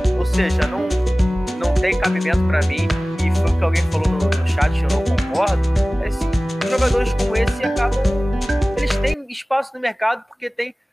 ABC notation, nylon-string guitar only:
X:1
M:4/4
L:1/16
Q:"Swing 16ths" 1/4=105
K:G
V:1 name="Nylon-string guitar"
F B F,2 B, D F B F,2 B, D F B F,2 | F, G, B, E E,2 F, G, B, E E,2 F, G, B, E | E,2 G, B, C E E,2 G, B, C E E,2 G, B, | G B G,2 B, D G B G,2 B, D G B G,2 |]